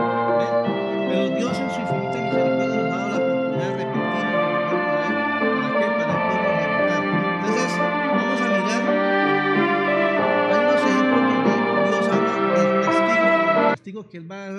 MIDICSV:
0, 0, Header, 1, 5, 480
1, 0, Start_track
1, 0, Key_signature, -1, "major"
1, 0, Tempo, 732601
1, 432, Tempo, 824176
1, 904, Time_signature, 3, 2, 24, 8
1, 1872, Tempo, 792602
1, 2360, Key_signature, -1, "minor"
1, 2832, Tempo, 684151
1, 5232, Tempo, 739827
1, 5712, Tempo, 646552
1, 8112, Tempo, 760456
1, 8592, Tempo, 685714
1, 9203, End_track
2, 0, Start_track
2, 0, Title_t, "Viola"
2, 0, Program_c, 0, 41
2, 0, Note_on_c, 0, 58, 49
2, 307, Note_off_c, 0, 58, 0
2, 422, Note_on_c, 0, 58, 40
2, 778, Note_off_c, 0, 58, 0
2, 1391, Note_on_c, 0, 57, 33
2, 1753, Note_off_c, 0, 57, 0
2, 1869, Note_on_c, 0, 57, 32
2, 2242, Note_off_c, 0, 57, 0
2, 2360, Note_on_c, 0, 74, 45
2, 2808, Note_off_c, 0, 74, 0
2, 2832, Note_on_c, 0, 74, 48
2, 3785, Note_off_c, 0, 74, 0
2, 3801, Note_on_c, 0, 74, 49
2, 4745, Note_off_c, 0, 74, 0
2, 4765, Note_on_c, 0, 74, 47
2, 5221, Note_off_c, 0, 74, 0
2, 5237, Note_on_c, 0, 74, 51
2, 5705, Note_off_c, 0, 74, 0
2, 5715, Note_on_c, 0, 74, 50
2, 6663, Note_off_c, 0, 74, 0
2, 6675, Note_on_c, 0, 74, 59
2, 7596, Note_off_c, 0, 74, 0
2, 7624, Note_on_c, 0, 74, 63
2, 8105, Note_off_c, 0, 74, 0
2, 8116, Note_on_c, 0, 76, 62
2, 9203, Note_off_c, 0, 76, 0
2, 9203, End_track
3, 0, Start_track
3, 0, Title_t, "Violin"
3, 0, Program_c, 1, 40
3, 0, Note_on_c, 1, 72, 54
3, 186, Note_on_c, 1, 74, 65
3, 196, Note_off_c, 1, 72, 0
3, 423, Note_on_c, 1, 76, 54
3, 433, Note_off_c, 1, 74, 0
3, 899, Note_on_c, 1, 77, 50
3, 908, Note_off_c, 1, 76, 0
3, 2109, Note_off_c, 1, 77, 0
3, 2112, Note_on_c, 1, 69, 39
3, 2359, Note_on_c, 1, 65, 50
3, 2368, Note_off_c, 1, 69, 0
3, 2832, Note_on_c, 1, 74, 53
3, 2843, Note_off_c, 1, 65, 0
3, 3320, Note_on_c, 1, 72, 45
3, 3331, Note_off_c, 1, 74, 0
3, 3554, Note_on_c, 1, 70, 55
3, 3565, Note_off_c, 1, 72, 0
3, 3804, Note_on_c, 1, 69, 60
3, 3814, Note_off_c, 1, 70, 0
3, 4284, Note_on_c, 1, 67, 47
3, 4295, Note_off_c, 1, 69, 0
3, 4770, Note_on_c, 1, 65, 43
3, 4781, Note_off_c, 1, 67, 0
3, 4994, Note_off_c, 1, 65, 0
3, 4998, Note_on_c, 1, 74, 61
3, 5232, Note_on_c, 1, 70, 56
3, 5242, Note_off_c, 1, 74, 0
3, 5711, Note_on_c, 1, 79, 67
3, 5722, Note_off_c, 1, 70, 0
3, 6211, Note_on_c, 1, 77, 64
3, 6222, Note_off_c, 1, 79, 0
3, 6444, Note_on_c, 1, 76, 70
3, 6455, Note_off_c, 1, 77, 0
3, 6677, Note_on_c, 1, 74, 76
3, 6689, Note_off_c, 1, 76, 0
3, 7138, Note_off_c, 1, 74, 0
3, 7143, Note_on_c, 1, 72, 66
3, 7616, Note_on_c, 1, 70, 56
3, 7627, Note_off_c, 1, 72, 0
3, 7859, Note_off_c, 1, 70, 0
3, 8102, Note_on_c, 1, 67, 73
3, 8562, Note_off_c, 1, 67, 0
3, 8592, Note_on_c, 1, 76, 74
3, 9061, Note_on_c, 1, 74, 69
3, 9071, Note_off_c, 1, 76, 0
3, 9203, Note_off_c, 1, 74, 0
3, 9203, End_track
4, 0, Start_track
4, 0, Title_t, "Cello"
4, 0, Program_c, 2, 42
4, 0, Note_on_c, 2, 53, 58
4, 308, Note_off_c, 2, 53, 0
4, 432, Note_on_c, 2, 55, 46
4, 782, Note_off_c, 2, 55, 0
4, 1394, Note_on_c, 2, 53, 39
4, 1755, Note_off_c, 2, 53, 0
4, 1870, Note_on_c, 2, 53, 29
4, 2103, Note_off_c, 2, 53, 0
4, 2123, Note_on_c, 2, 57, 44
4, 2357, Note_on_c, 2, 53, 62
4, 2366, Note_off_c, 2, 57, 0
4, 2828, Note_on_c, 2, 62, 68
4, 2838, Note_off_c, 2, 53, 0
4, 3318, Note_on_c, 2, 60, 55
4, 3328, Note_off_c, 2, 62, 0
4, 3555, Note_off_c, 2, 60, 0
4, 3559, Note_on_c, 2, 58, 51
4, 3799, Note_off_c, 2, 58, 0
4, 3805, Note_on_c, 2, 57, 73
4, 4292, Note_on_c, 2, 55, 71
4, 4303, Note_off_c, 2, 57, 0
4, 4763, Note_off_c, 2, 55, 0
4, 4767, Note_on_c, 2, 53, 63
4, 4996, Note_on_c, 2, 62, 73
4, 5007, Note_off_c, 2, 53, 0
4, 5228, Note_on_c, 2, 58, 75
4, 5238, Note_off_c, 2, 62, 0
4, 5714, Note_on_c, 2, 67, 88
4, 5725, Note_off_c, 2, 58, 0
4, 6207, Note_off_c, 2, 67, 0
4, 6211, Note_on_c, 2, 65, 74
4, 6437, Note_off_c, 2, 65, 0
4, 6442, Note_on_c, 2, 64, 76
4, 6668, Note_on_c, 2, 62, 86
4, 6679, Note_off_c, 2, 64, 0
4, 7137, Note_off_c, 2, 62, 0
4, 7143, Note_on_c, 2, 60, 89
4, 7622, Note_on_c, 2, 58, 75
4, 7633, Note_off_c, 2, 60, 0
4, 7862, Note_off_c, 2, 58, 0
4, 8115, Note_on_c, 2, 55, 94
4, 8595, Note_on_c, 2, 64, 104
4, 8605, Note_off_c, 2, 55, 0
4, 9071, Note_off_c, 2, 64, 0
4, 9075, Note_on_c, 2, 62, 88
4, 9203, Note_off_c, 2, 62, 0
4, 9203, End_track
5, 0, Start_track
5, 0, Title_t, "Grand piano"
5, 0, Program_c, 3, 0
5, 0, Note_on_c, 3, 46, 55
5, 76, Control_c, 3, 64, 127
5, 184, Note_on_c, 3, 65, 34
5, 190, Note_on_c, 3, 74, 36
5, 406, Note_off_c, 3, 65, 0
5, 409, Note_off_c, 3, 74, 0
5, 419, Note_off_c, 3, 46, 0
5, 432, Note_on_c, 3, 36, 44
5, 442, Control_c, 3, 64, 0
5, 565, Control_c, 3, 64, 127
5, 668, Note_on_c, 3, 60, 28
5, 668, Note_on_c, 3, 72, 32
5, 883, Note_off_c, 3, 60, 0
5, 883, Note_off_c, 3, 72, 0
5, 889, Note_off_c, 3, 36, 0
5, 908, Note_on_c, 3, 41, 35
5, 916, Control_c, 3, 64, 0
5, 1050, Control_c, 3, 64, 127
5, 1153, Note_on_c, 3, 48, 25
5, 1399, Note_on_c, 3, 57, 27
5, 1399, Note_on_c, 3, 60, 26
5, 1402, Note_on_c, 3, 72, 29
5, 1541, Note_off_c, 3, 48, 0
5, 1615, Note_off_c, 3, 57, 0
5, 1615, Note_off_c, 3, 60, 0
5, 1616, Note_off_c, 3, 72, 0
5, 1637, Note_on_c, 3, 57, 26
5, 1864, Note_off_c, 3, 57, 0
5, 1873, Note_on_c, 3, 57, 25
5, 1875, Note_on_c, 3, 60, 25
5, 1878, Note_on_c, 3, 72, 25
5, 2098, Note_off_c, 3, 57, 0
5, 2099, Note_off_c, 3, 60, 0
5, 2100, Note_off_c, 3, 72, 0
5, 2123, Note_on_c, 3, 48, 23
5, 2338, Note_off_c, 3, 41, 0
5, 2360, Note_off_c, 3, 48, 0
5, 2363, Note_on_c, 3, 38, 39
5, 2371, Control_c, 3, 64, 0
5, 2492, Control_c, 3, 64, 127
5, 2600, Note_on_c, 3, 74, 33
5, 2835, Note_on_c, 3, 65, 39
5, 2988, Note_off_c, 3, 74, 0
5, 3080, Note_on_c, 3, 45, 30
5, 3225, Note_off_c, 3, 65, 0
5, 3314, Note_on_c, 3, 57, 36
5, 3463, Note_off_c, 3, 45, 0
5, 3551, Note_on_c, 3, 74, 37
5, 3706, Note_off_c, 3, 57, 0
5, 3779, Note_off_c, 3, 38, 0
5, 3795, Note_on_c, 3, 41, 44
5, 3800, Note_off_c, 3, 74, 0
5, 3819, Control_c, 3, 64, 0
5, 3950, Control_c, 3, 64, 127
5, 4041, Note_on_c, 3, 74, 33
5, 4284, Note_on_c, 3, 62, 43
5, 4431, Note_off_c, 3, 74, 0
5, 4521, Note_on_c, 3, 53, 34
5, 4670, Note_off_c, 3, 62, 0
5, 4758, Note_on_c, 3, 57, 39
5, 4901, Note_off_c, 3, 53, 0
5, 4989, Note_on_c, 3, 74, 36
5, 5133, Note_off_c, 3, 57, 0
5, 5198, Note_off_c, 3, 41, 0
5, 5222, Note_on_c, 3, 43, 45
5, 5227, Note_off_c, 3, 74, 0
5, 5242, Control_c, 3, 64, 0
5, 5356, Control_c, 3, 64, 127
5, 5467, Note_on_c, 3, 74, 39
5, 5711, Note_on_c, 3, 62, 51
5, 5867, Note_off_c, 3, 74, 0
5, 5971, Note_on_c, 3, 50, 38
5, 6113, Note_off_c, 3, 62, 0
5, 6215, Note_on_c, 3, 55, 40
5, 6355, Note_off_c, 3, 50, 0
5, 6451, Note_on_c, 3, 74, 41
5, 6590, Note_off_c, 3, 55, 0
5, 6646, Note_off_c, 3, 43, 0
5, 6681, Note_on_c, 3, 34, 55
5, 6683, Note_off_c, 3, 74, 0
5, 6694, Control_c, 3, 64, 0
5, 6797, Control_c, 3, 64, 127
5, 6915, Note_on_c, 3, 74, 48
5, 7145, Note_on_c, 3, 62, 50
5, 7285, Note_off_c, 3, 74, 0
5, 7372, Note_on_c, 3, 46, 45
5, 7522, Note_off_c, 3, 62, 0
5, 7623, Note_on_c, 3, 55, 46
5, 7760, Note_off_c, 3, 46, 0
5, 7857, Note_on_c, 3, 74, 49
5, 8012, Note_off_c, 3, 55, 0
5, 8082, Note_off_c, 3, 34, 0
5, 8110, Note_off_c, 3, 74, 0
5, 8116, Note_on_c, 3, 36, 62
5, 8124, Control_c, 3, 64, 0
5, 8230, Control_c, 3, 64, 127
5, 8356, Note_on_c, 3, 72, 52
5, 8593, Note_on_c, 3, 64, 56
5, 8745, Note_off_c, 3, 72, 0
5, 8842, Note_on_c, 3, 43, 52
5, 8979, Note_off_c, 3, 64, 0
5, 9074, Note_on_c, 3, 58, 52
5, 9203, Note_off_c, 3, 36, 0
5, 9203, Note_off_c, 3, 43, 0
5, 9203, Note_off_c, 3, 58, 0
5, 9203, End_track
0, 0, End_of_file